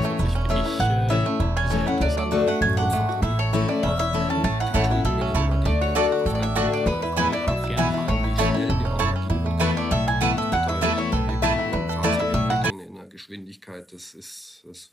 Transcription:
Already playing: A2 E3 A3 C#4 E4 C#5
0.05 A3
0.19 E1 E2 E4
0.35 C#4
0.49 E3 A3 C#4 E4 E5
0.65 E4
0.79 A1 A2 E3 F#5
1.09 E3 A3 C#4 E4 E5
1.26 A3 C#4 E4
1.40 E1 E2 E4
1.57 C#4 G#5
1.70 E3 A3 C#4 E4
1.86 C#4 E4 F#5
2.00 D2 D3 F#3 D5
2.17 A3 D5
2.31 D3 A3 D4 F#4
2.46 A3 D4 F#4 F#5
2.61 A1 F#2 F#4 G#5
2.77 D4 F#5
2.92 G#2 A3
3.09 F#4
3.22 A1 A2 E4 E5
3.39 A4 C#5
3.53 E3 A3 C#4 E4
3.68 A3 C#4 E4 D5
3.83 E1 E2 C#4 E5
3.99 E4 E5
4.13 E3 A3 C#4 E4 A4
4.28 C#4 E4 A5
4.44 A1 A2 A3 A5
4.60 E4 F#5
4.74 A1 E3 A3 C#4 E4 A4 C#5 A5
4.90 C#4 E4
5.04 B1 B2 A4 E5
5.21 C#4
5.34 C#2 C#3 A3 E4 C#5 A5
5.51 C#4
5.65 D2 D3 A3 D5
5.81 F#4 C#5
5.95 D3 A3 D4 F#4 A4 D5 A5
6.12 F#4
6.25 A1 A2 A4
6.35 D5
6.42 D4 E5
6.55 D3 A3 D4 F#4 D5 A5
6.72 D4 D5
6.86 E2 B3 B4
7.02 E4 B4
7.16 E3 G#3 B3 E4 B4 G#5
7.32 B3 E4 D5
7.47 B1 B2 E4 E5
7.64 E4
7.77 E3 G#3 B3 E4 B4 G#5
7.94 E4
8.08 A1 A2 A3 C#5
8.24 E4
8.38 E3 A3 C#4 E4 A4 C#5 A5
8.54 C#4 E4
8.69 E1 G#2 A4
8.85 C#4
8.99 F#2 A3 E4 C#5 A5
9.16 C#4
9.30 E2 E4
9.46 A3
9.59 E3 A3 B3 E4 B4 A5
9.77 A3 D5
9.91 B1 A2 A4 E5
10.08 E4 G#5
10.21 E3 A3 B3 E4 B4 F#5 A5
10.37 B3 E4 A4 E5
10.52 E2 E4 F#5
10.68 E4 E5
10.81 E3 A3 B3 E4 B4 E5 A5
10.98 E4 C#5
11.12 B1 A2 A4 B4
11.29 E4
11.42 E3 A3 B3 E4 B4 E5 A5
11.59 E4
11.72 E2 E4 B4
11.89 A4
12.03 E3 A3 B3 E4 B4 D5 A5
12.19 B3 E4 E5
12.33 B1 A2 A3 E5
12.50 E4 F#5
12.64 E3 A3 B3 E4 B4 G#5 A5

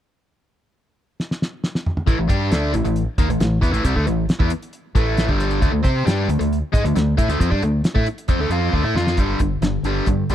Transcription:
1.20 snare
1.31 snare
1.42 snare
1.64 snare
1.75 snare
1.86 mid tom
1.97 mid tom
2.07 A1 A2 E3, kick, closed hi-hat
2.18 A1 A2 E3
2.29 G2 G3 D4 G4, kick, closed hi-hat
2.51 D2 D3 A3 D4, snare, closed hi-hat
2.74 A1 A2 E3, closed hi-hat
2.85 A1 A2 E3, closed hi-hat
2.96 closed hi-hat
3.18 D#2 D#3 A#3, kick, closed hi-hat
3.28 A1 A2 E3, closed hi-hat
3.39 A1 A2 E3, snare, closed hi-hat
3.61 E2 E3 B3, kick, snare, closed hi-hat
3.72 A1 A2 E3, closed hi-hat
3.84 C2 C3 G3, kick, closed hi-hat
3.96 D2 D3 A3, kick
4.07 A1 A2 E3, closed hi-hat
4.29 snare, closed hi-hat
4.40 E2 E3 B3, kick
4.50 closed hi-hat
4.62 closed hi-hat
4.73 closed hi-hat
4.95 A1 A2 E3 A3, kick, closed hi-hat
5.17 snare, closed hi-hat
5.28 G1 G2 D3 G3, kick
5.40 snare, closed hi-hat
5.51 closed hi-hat
5.61 D2 D3 A3, kick, closed hi-hat
5.72 D2 D3 A3
5.84 C3 C4 G4 C5, kick, closed hi-hat
6.06 G2 G3 D4 G4, snare, closed hi-hat
6.28 D2 D3 A3, closed hi-hat
6.39 D2 D3 A3, closed hi-hat
6.53 closed hi-hat
6.72 G#2 G#3 D#4, kick, closed hi-hat
6.84 D2 D3 A3, closed hi-hat
6.95 D2 D3 A3, snare, closed hi-hat
7.17 A2 A3 E4, kick, closed hi-hat
7.29 D2 D3 A3, closed hi-hat
7.40 F2 F3 C4, kick, closed hi-hat
7.51 G2 G3 D4, kick
7.62 D2 D3 A3, closed hi-hat
7.84 snare, closed hi-hat
7.95 A2 A3 E4, kick
8.06 closed hi-hat
8.18 closed hi-hat
8.28 F2 F3 C4, kick, closed hi-hat
8.39 D2 D3 A3
8.50 F2 F3 C4 F4, closed hi-hat
8.73 D2 D3 A3, kick
8.83 A2 A3 E4
8.94 F2 F3 C4 F4, snare
9.07 snare
9.17 G1 G2 D3 G3, kick, closed hi-hat
9.39 G1 G2 D3, kick, closed hi-hat
9.61 G1 G2 D3, snare, closed hi-hat
9.83 G1 G2 D3 G3, closed hi-hat
10.06 G2 D3, kick, closed hi-hat
10.30 G1 G2 D3, kick, closed hi-hat

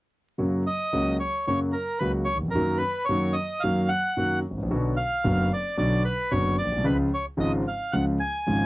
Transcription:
0.38 F#2 C#3 F#3 A#3 F#4
0.67 D#5
0.93 C#2 C#3 F#3 A#3 F#4
1.20 C#5
1.47 F#2 C#3 F#3 A#3 F#4 C#5
1.73 A#4
1.99 C#2 C#3 F#3 A#3 F#4 B4
2.25 C#5
2.35 D#2
2.41 E2
2.48 F2 A#4
2.55 F#2 D#3 F#3 A#3 F#4
2.78 B4
3.05 A#3 C#5
3.09 F#2 D#3 F#3 F#4
3.33 D#5
3.60 F#2 D#3 F#3 A#3 F#4 F5
3.88 F#5
4.17 F#2 D#3 F#3 A#3 F#4
4.50 G#1
4.57 A1
4.63 A#1
4.70 B1 B2 D3 F#3 B3 F#4
4.97 F5
5.24 F#1 F#2 D3 F#3 B3 F#4
5.53 D5
5.77 B1 B2 D3 F#3 B3 F#4 D5
6.05 B4
6.31 F#1 F#2 D3 F#3 B3 F#4 C#5
6.58 D5
6.64 A#1
6.72 B1
6.77 C2
6.84 C#2 C#3 F3 G#3 F4 B4
7.14 C#5
7.37 G#1 G#2 C#3 F3 G#3 F4 D#5
7.68 F5
7.92 C#2 C#3 F3 G#3 F4 F#5
8.20 G#5
8.47 G#1 G#2 C#3 F3 G#3 F4

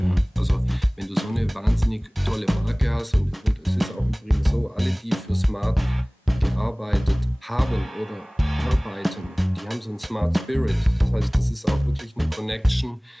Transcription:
0.03 F#2
0.17 kick, closed hi-hat
0.36 A#1, closed hi-hat
0.50 B1, kick, closed hi-hat
0.68 snare, closed hi-hat
0.82 kick, closed hi-hat
1.01 muted fingered electric bass stroke, closed hi-hat
1.16 snare, closed hi-hat
1.35 F#1
1.49 closed hi-hat
1.67 A1, kick, snare, closed hi-hat
1.82 kick, closed hi-hat
2.02 muted fingered electric bass stroke
2.16 F#1, open hi-hat
2.33 closed hi-hat
2.48 A1, snare, closed hi-hat
2.67 closed hi-hat
2.81 C#2, kick, closed hi-hat
3.00 closed hi-hat
3.14 F#1, kick, closed hi-hat
3.33 snare
3.46 muted fingered electric bass stroke, kick, closed hi-hat
3.65 F#2, closed hi-hat
3.80 muted fingered electric bass stroke, snare, closed hi-hat
3.99 B1
4.13 closed hi-hat
4.31 C#2, kick, snare, closed hi-hat
4.45 C#2, kick, closed hi-hat
4.78 F#2, open hi-hat
4.97 closed hi-hat
5.11 snare, closed hi-hat
5.30 F#2
5.44 kick, closed hi-hat
5.63 A#1, closed hi-hat
5.77 B1, kick, snare, crash
6.28 B1, kick, snare
6.42 B1, kick, snare
6.93 B1, kick, snare
7.08 B1, kick, snare
7.59 B1, kick, snare, crash
8.39 D2, kick, crash
8.59 snare
8.71 kick, closed hi-hat
9.05 snare, closed hi-hat
9.24 muted fingered electric bass stroke
9.38 F#2, snare, closed hi-hat
9.57 snare
9.71 closed hi-hat
10.03 muted fingered electric bass stroke, closed hi-hat
10.22 E2
10.35 snare, closed hi-hat
10.55 D2
10.68 A1, open hi-hat
10.86 A#1, kick
11.00 B1, kick, closed hi-hat
11.20 snare
11.33 B1, kick, closed hi-hat
11.67 C#2, snare, closed hi-hat
11.99 closed hi-hat
12.19 D#2, snare
12.32 closed hi-hat
12.51 muted fingered electric bass stroke
12.65 B1, kick, closed hi-hat

